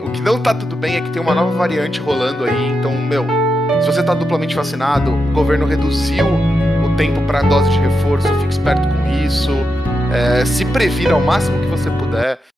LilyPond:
<<
  \new Staff \with { instrumentName = "Grand piano" } { \time 6/8 \key b \dorian \tempo 4. = 49 r4. b'4. | gis'4 a'8 d''4 r8 | r4. cis''4. | a'4 gis'8 fis'4 r8 |
r4. b'4. | }
  \new Staff \with { instrumentName = "Steel-string acoustic guitar" } { \time 6/8 \key b \dorian b,8 d'8 fis'8 fis8 d'8 fis'8 | b,8 d'4 e8 d'8 gis'8 | cis8 cis'8 gis'8 e8 cis'8 gis'8 | fis,8 cis'8 fis'8 e8 cis'8 fis'8 |
b,8 d'8 fis'8 fis8 d'8 fis'8 | }
  \new Staff \with { instrumentName = "String section" } { \time 6/8 \key b \dorian << { r2. | r2. | <b gis'>2. | <a fis'>2.~ |
<a fis'>2. | } \\ { r2. | r2. | <e cis'>2.~ | <e cis'>2. |
<d b>2. | } >> }
  \new Staff \with { instrumentName = "Fretless electric bass" } { \clef bass \time 6/8 \key b \dorian r2. | r2. | cis,4. gis,,4. | fis,,4. cis,4. |
b,,4. fis,,4. | }
>>